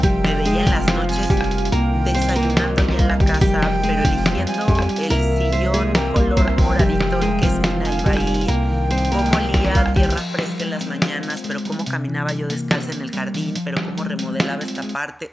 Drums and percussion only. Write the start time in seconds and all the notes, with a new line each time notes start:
0.03 kick, closed hi-hat
0.24 snare
0.45 closed hi-hat
0.67 kick, closed hi-hat
0.88 snare, closed hi-hat
1.09 closed hi-hat
1.16 closed hi-hat
1.23 closed hi-hat
1.30 kick, closed hi-hat
1.37 cross-stick, closed hi-hat
1.44 closed hi-hat
1.51 closed hi-hat
1.58 closed hi-hat
1.65 closed hi-hat
1.72 closed hi-hat
2.15 closed hi-hat
2.22 closed hi-hat
2.29 closed hi-hat
2.36 closed hi-hat
2.43 closed hi-hat
2.50 closed hi-hat
2.57 snare, closed hi-hat
2.78 kick, snare, closed hi-hat
2.88 snare
2.99 kick, closed hi-hat
3.10 cross-stick
3.20 kick, closed hi-hat
3.27 closed hi-hat
3.34 closed hi-hat
3.41 kick, closed hi-hat
3.62 snare
3.83 closed hi-hat
4.05 kick, closed hi-hat
4.26 snare, closed hi-hat
4.47 closed hi-hat
4.54 closed hi-hat
4.61 closed hi-hat
4.68 kick, closed hi-hat
4.75 cross-stick, closed hi-hat
4.82 closed hi-hat
4.89 closed hi-hat
4.96 closed hi-hat
5.03 closed hi-hat
5.10 closed hi-hat
5.53 closed hi-hat
5.74 closed hi-hat
5.95 snare, closed hi-hat
6.16 kick, closed hi-hat
6.37 kick, closed hi-hat
6.48 cross-stick
6.58 kick, open hi-hat
6.79 kick, closed hi-hat
7.00 snare
7.22 closed hi-hat
7.43 kick, closed hi-hat
7.64 snare, closed hi-hat
7.85 closed hi-hat
7.92 closed hi-hat
7.99 closed hi-hat
8.06 kick, closed hi-hat
8.13 cross-stick, closed hi-hat
8.20 closed hi-hat
8.27 closed hi-hat
8.34 closed hi-hat
8.41 closed hi-hat
8.48 closed hi-hat
8.91 closed hi-hat
8.98 closed hi-hat
9.05 closed hi-hat
9.12 closed hi-hat
9.19 closed hi-hat
9.26 closed hi-hat
9.33 snare, closed hi-hat
9.54 kick, snare, closed hi-hat
9.65 snare
9.75 kick, closed hi-hat
9.86 cross-stick
9.96 kick, closed hi-hat
10.03 closed hi-hat
10.10 closed hi-hat
10.17 closed hi-hat, crash
10.39 snare
10.60 closed hi-hat
10.81 closed hi-hat
11.02 snare, closed hi-hat
11.23 closed hi-hat
11.30 closed hi-hat
11.37 closed hi-hat
11.44 closed hi-hat
11.51 closed hi-hat
11.58 closed hi-hat
11.65 closed hi-hat
11.72 closed hi-hat
11.79 closed hi-hat
11.86 closed hi-hat
12.29 closed hi-hat
12.50 closed hi-hat
12.71 snare, closed hi-hat
12.92 closed hi-hat
13.13 closed hi-hat
13.34 open hi-hat
13.55 closed hi-hat
13.77 snare
13.98 closed hi-hat
14.19 closed hi-hat
14.40 snare, closed hi-hat
14.61 closed hi-hat
14.68 closed hi-hat
14.75 closed hi-hat
14.82 closed hi-hat
14.89 closed hi-hat